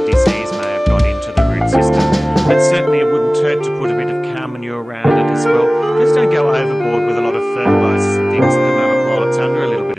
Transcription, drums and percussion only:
0, 0, Header, 1, 2, 480
1, 0, Start_track
1, 0, Key_signature, -1, "minor"
1, 0, Tempo, 740741
1, 1609, Time_signature, 4, 2, 24, 8
1, 6442, End_track
2, 0, Start_track
2, 0, Title_t, "Drums"
2, 75, Note_on_c, 9, 51, 43
2, 83, Note_on_c, 9, 36, 92
2, 140, Note_off_c, 9, 51, 0
2, 148, Note_off_c, 9, 36, 0
2, 165, Note_on_c, 9, 44, 47
2, 165, Note_on_c, 9, 51, 67
2, 172, Note_on_c, 9, 38, 108
2, 230, Note_off_c, 9, 44, 0
2, 230, Note_off_c, 9, 51, 0
2, 237, Note_off_c, 9, 38, 0
2, 331, Note_on_c, 9, 38, 35
2, 396, Note_off_c, 9, 38, 0
2, 407, Note_on_c, 9, 51, 53
2, 472, Note_off_c, 9, 51, 0
2, 557, Note_on_c, 9, 51, 36
2, 561, Note_on_c, 9, 36, 75
2, 621, Note_off_c, 9, 51, 0
2, 626, Note_off_c, 9, 36, 0
2, 643, Note_on_c, 9, 51, 67
2, 648, Note_on_c, 9, 36, 91
2, 708, Note_off_c, 9, 51, 0
2, 712, Note_off_c, 9, 36, 0
2, 888, Note_on_c, 9, 51, 56
2, 889, Note_on_c, 9, 36, 82
2, 953, Note_off_c, 9, 51, 0
2, 954, Note_off_c, 9, 36, 0
2, 1287, Note_on_c, 9, 38, 56
2, 1352, Note_off_c, 9, 38, 0
2, 1373, Note_on_c, 9, 38, 84
2, 1438, Note_off_c, 9, 38, 0
2, 1527, Note_on_c, 9, 38, 90
2, 1592, Note_off_c, 9, 38, 0
2, 6442, End_track
0, 0, End_of_file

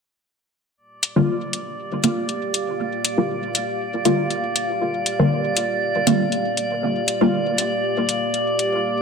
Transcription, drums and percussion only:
0, 0, Header, 1, 2, 480
1, 0, Start_track
1, 0, Key_signature, -2, "minor"
1, 0, Tempo, 504202
1, 740, Time_signature, 4, 2, 24, 8
1, 8578, End_track
2, 0, Start_track
2, 0, Title_t, "Drums"
2, 979, Note_on_c, 9, 42, 76
2, 1075, Note_off_c, 9, 42, 0
2, 1459, Note_on_c, 9, 42, 66
2, 1554, Note_off_c, 9, 42, 0
2, 1938, Note_on_c, 9, 42, 76
2, 2034, Note_off_c, 9, 42, 0
2, 2179, Note_on_c, 9, 42, 28
2, 2274, Note_off_c, 9, 42, 0
2, 2419, Note_on_c, 9, 42, 61
2, 2514, Note_off_c, 9, 42, 0
2, 2899, Note_on_c, 9, 42, 78
2, 2994, Note_off_c, 9, 42, 0
2, 3379, Note_on_c, 9, 42, 66
2, 3474, Note_off_c, 9, 42, 0
2, 3858, Note_on_c, 9, 42, 75
2, 3953, Note_off_c, 9, 42, 0
2, 4098, Note_on_c, 9, 42, 30
2, 4193, Note_off_c, 9, 42, 0
2, 4338, Note_on_c, 9, 42, 64
2, 4433, Note_off_c, 9, 42, 0
2, 4818, Note_on_c, 9, 42, 78
2, 4913, Note_off_c, 9, 42, 0
2, 5298, Note_on_c, 9, 42, 70
2, 5393, Note_off_c, 9, 42, 0
2, 5778, Note_on_c, 9, 42, 81
2, 5873, Note_off_c, 9, 42, 0
2, 6018, Note_on_c, 9, 42, 30
2, 6113, Note_off_c, 9, 42, 0
2, 6258, Note_on_c, 9, 42, 64
2, 6353, Note_off_c, 9, 42, 0
2, 6739, Note_on_c, 9, 42, 78
2, 6834, Note_off_c, 9, 42, 0
2, 7219, Note_on_c, 9, 42, 66
2, 7314, Note_off_c, 9, 42, 0
2, 7699, Note_on_c, 9, 42, 78
2, 7794, Note_off_c, 9, 42, 0
2, 7939, Note_on_c, 9, 42, 30
2, 8034, Note_off_c, 9, 42, 0
2, 8179, Note_on_c, 9, 42, 67
2, 8274, Note_off_c, 9, 42, 0
2, 8578, End_track
0, 0, End_of_file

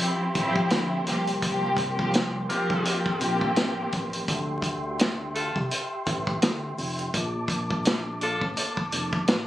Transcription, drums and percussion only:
0, 0, Header, 1, 2, 480
1, 0, Start_track
1, 0, Key_signature, -1, "minor"
1, 0, Tempo, 714286
1, 957, Time_signature, 4, 2, 24, 8
1, 6363, End_track
2, 0, Start_track
2, 0, Title_t, "Drums"
2, 0, Note_on_c, 9, 42, 99
2, 65, Note_off_c, 9, 42, 0
2, 234, Note_on_c, 9, 42, 78
2, 237, Note_on_c, 9, 36, 92
2, 301, Note_off_c, 9, 42, 0
2, 304, Note_off_c, 9, 36, 0
2, 373, Note_on_c, 9, 36, 94
2, 441, Note_off_c, 9, 36, 0
2, 472, Note_on_c, 9, 42, 93
2, 479, Note_on_c, 9, 38, 115
2, 539, Note_off_c, 9, 42, 0
2, 546, Note_off_c, 9, 38, 0
2, 716, Note_on_c, 9, 42, 80
2, 724, Note_on_c, 9, 38, 38
2, 783, Note_off_c, 9, 42, 0
2, 791, Note_off_c, 9, 38, 0
2, 854, Note_on_c, 9, 42, 60
2, 922, Note_off_c, 9, 42, 0
2, 956, Note_on_c, 9, 42, 95
2, 957, Note_on_c, 9, 36, 119
2, 1023, Note_off_c, 9, 42, 0
2, 1025, Note_off_c, 9, 36, 0
2, 1187, Note_on_c, 9, 36, 86
2, 1193, Note_on_c, 9, 42, 79
2, 1254, Note_off_c, 9, 36, 0
2, 1260, Note_off_c, 9, 42, 0
2, 1337, Note_on_c, 9, 36, 94
2, 1404, Note_off_c, 9, 36, 0
2, 1435, Note_on_c, 9, 42, 92
2, 1448, Note_on_c, 9, 38, 107
2, 1502, Note_off_c, 9, 42, 0
2, 1515, Note_off_c, 9, 38, 0
2, 1677, Note_on_c, 9, 42, 65
2, 1744, Note_off_c, 9, 42, 0
2, 1814, Note_on_c, 9, 36, 91
2, 1881, Note_off_c, 9, 36, 0
2, 1917, Note_on_c, 9, 42, 103
2, 1984, Note_off_c, 9, 42, 0
2, 2055, Note_on_c, 9, 36, 89
2, 2122, Note_off_c, 9, 36, 0
2, 2154, Note_on_c, 9, 42, 78
2, 2222, Note_off_c, 9, 42, 0
2, 2293, Note_on_c, 9, 36, 91
2, 2361, Note_off_c, 9, 36, 0
2, 2393, Note_on_c, 9, 42, 91
2, 2400, Note_on_c, 9, 38, 117
2, 2460, Note_off_c, 9, 42, 0
2, 2467, Note_off_c, 9, 38, 0
2, 2637, Note_on_c, 9, 42, 82
2, 2641, Note_on_c, 9, 36, 92
2, 2704, Note_off_c, 9, 42, 0
2, 2709, Note_off_c, 9, 36, 0
2, 2775, Note_on_c, 9, 42, 62
2, 2842, Note_off_c, 9, 42, 0
2, 2876, Note_on_c, 9, 42, 91
2, 2877, Note_on_c, 9, 36, 118
2, 2943, Note_off_c, 9, 42, 0
2, 2945, Note_off_c, 9, 36, 0
2, 3107, Note_on_c, 9, 36, 86
2, 3114, Note_on_c, 9, 42, 80
2, 3174, Note_off_c, 9, 36, 0
2, 3181, Note_off_c, 9, 42, 0
2, 3355, Note_on_c, 9, 42, 90
2, 3368, Note_on_c, 9, 38, 109
2, 3422, Note_off_c, 9, 42, 0
2, 3435, Note_off_c, 9, 38, 0
2, 3597, Note_on_c, 9, 42, 67
2, 3664, Note_off_c, 9, 42, 0
2, 3734, Note_on_c, 9, 36, 95
2, 3802, Note_off_c, 9, 36, 0
2, 3838, Note_on_c, 9, 42, 101
2, 3905, Note_off_c, 9, 42, 0
2, 4075, Note_on_c, 9, 42, 77
2, 4077, Note_on_c, 9, 36, 96
2, 4142, Note_off_c, 9, 42, 0
2, 4144, Note_off_c, 9, 36, 0
2, 4214, Note_on_c, 9, 36, 94
2, 4281, Note_off_c, 9, 36, 0
2, 4314, Note_on_c, 9, 42, 95
2, 4321, Note_on_c, 9, 38, 122
2, 4381, Note_off_c, 9, 42, 0
2, 4388, Note_off_c, 9, 38, 0
2, 4557, Note_on_c, 9, 46, 57
2, 4624, Note_off_c, 9, 46, 0
2, 4696, Note_on_c, 9, 42, 60
2, 4763, Note_off_c, 9, 42, 0
2, 4797, Note_on_c, 9, 42, 92
2, 4798, Note_on_c, 9, 36, 117
2, 4864, Note_off_c, 9, 42, 0
2, 4865, Note_off_c, 9, 36, 0
2, 5027, Note_on_c, 9, 36, 89
2, 5035, Note_on_c, 9, 42, 78
2, 5094, Note_off_c, 9, 36, 0
2, 5102, Note_off_c, 9, 42, 0
2, 5177, Note_on_c, 9, 36, 94
2, 5245, Note_off_c, 9, 36, 0
2, 5276, Note_on_c, 9, 42, 92
2, 5289, Note_on_c, 9, 38, 108
2, 5343, Note_off_c, 9, 42, 0
2, 5356, Note_off_c, 9, 38, 0
2, 5517, Note_on_c, 9, 42, 67
2, 5585, Note_off_c, 9, 42, 0
2, 5654, Note_on_c, 9, 36, 90
2, 5722, Note_off_c, 9, 36, 0
2, 5758, Note_on_c, 9, 42, 101
2, 5825, Note_off_c, 9, 42, 0
2, 5895, Note_on_c, 9, 36, 92
2, 5962, Note_off_c, 9, 36, 0
2, 5995, Note_on_c, 9, 42, 78
2, 6062, Note_off_c, 9, 42, 0
2, 6133, Note_on_c, 9, 36, 94
2, 6201, Note_off_c, 9, 36, 0
2, 6232, Note_on_c, 9, 42, 89
2, 6239, Note_on_c, 9, 38, 113
2, 6300, Note_off_c, 9, 42, 0
2, 6307, Note_off_c, 9, 38, 0
2, 6363, End_track
0, 0, End_of_file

